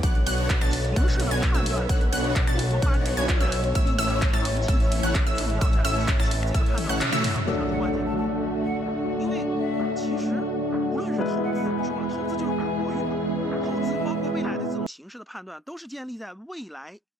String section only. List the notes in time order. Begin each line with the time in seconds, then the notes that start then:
0.03 D3 B3 C#5
3.75 E3 A3
7.47 D2 D3 A3 F#4
11.19 E2 E3 B3 G#4
13.06 C#4